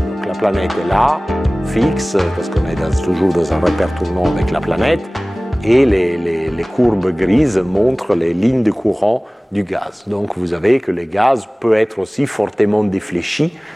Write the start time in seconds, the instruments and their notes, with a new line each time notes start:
Already playing: fm electric piano G3 C4 D#4 F4, analog synth pad G4 D#5 F5 A5
0.00 fm electric piano A4
0.17 closed hi-hat
0.34 closed hi-hat, cabasa
0.54 slap bass D#2, fm electric piano G3 C4 D#4 F4 A4, closed hi-hat, cabasa
0.71 clap, closed hi-hat, cabasa
0.91 slap bass F1, closed hi-hat
1.08 closed hi-hat, cabasa
1.28 slap bass D#2, fm electric piano G3 C4 D#4 F4 A4, closed hi-hat, cabasa
1.44 slap bass F1, analog synth pad G5, kick, closed hi-hat, cabasa
1.66 closed hi-hat
1.81 slap bass C2, fm electric piano G3 C4 D#4 F4 A4, clap, closed hi-hat, cabasa
2.02 muted slap bass stroke, closed hi-hat, cabasa
2.19 slap bass F2, clap, closed hi-hat, cabasa
2.39 fm electric piano G3 C4 D#4 F4 A4, closed hi-hat
2.56 slap bass F1, kick, closed hi-hat, cabasa
2.76 slap bass C2, closed hi-hat, cabasa
2.93 fm electric piano G3 C4 D#4 F4 A4, kick, closed hi-hat, cabasa
3.14 closed hi-hat
3.30 closed hi-hat, cabasa
3.50 slap bass D#2, fm electric piano G3 C4 D#4 F4 A4, closed hi-hat, cabasa
3.67 slap bass D#2, snare, clap, closed hi-hat, cabasa
3.88 closed hi-hat
4.05 closed hi-hat, cabasa
4.24 slap bass F1, fm electric piano G3 A#3 D4 F4 A4, snare, closed hi-hat, cabasa
4.42 slap bass G1, analog synth pad A#3 G4 F5 A5, kick, closed hi-hat
4.61 closed hi-hat
4.78 slap bass D2, fm electric piano G3 A#3 D4 F4 A4, closed hi-hat
4.99 closed hi-hat
5.15 slap bass G2, clap, closed hi-hat
5.35 fm electric piano G3 A#3 D4 F4 A4, closed hi-hat
5.53 slap bass G1, kick, closed hi-hat
5.73 slap bass D2, closed hi-hat
5.89 fm electric piano G3 A#3 D4 F4 A4, kick, closed hi-hat
6.10 closed hi-hat
6.27 closed hi-hat
6.46 slap bass F1, fm electric piano G3 A#3 D4 F4 A4, closed hi-hat
6.64 clap, closed hi-hat
6.84 slap bass G1, closed hi-hat
7.01 closed hi-hat
7.20 slap bass F1, fm electric piano G3 A#3 D4 F4 A4, closed hi-hat
7.38 slap bass G1, analog synth pad G5, kick, closed hi-hat
7.58 closed hi-hat
7.74 slap bass D2, fm electric piano G3 A#3 D4 F4 A4, closed hi-hat
7.95 closed hi-hat
8.12 slap bass G2, clap, closed hi-hat
8.31 fm electric piano G3 A#3 D4 F4 A4, closed hi-hat
8.49 slap bass G1, kick, closed hi-hat
8.69 slap bass D2, closed hi-hat
8.85 fm electric piano G3 A#3 D4 F4 A4, kick, closed hi-hat
9.06 closed hi-hat
9.23 closed hi-hat
9.43 slap bass F1, fm electric piano G3 A#3 D4 F4 A4, closed hi-hat
9.60 clap, closed hi-hat
9.80 slap bass G1, closed hi-hat
9.97 closed hi-hat
10.17 slap bass F1, fm electric piano G3 A#3 D4 F4 A4, closed hi-hat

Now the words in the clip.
Donc la planète est là, fixe, parce qu'on est toujours dans un repère tournant avec la planète, et les, les, courbes grises montrent les lignes de courant du gaz. Donc vous avez que le gaz peut être aussi fortement défléchi,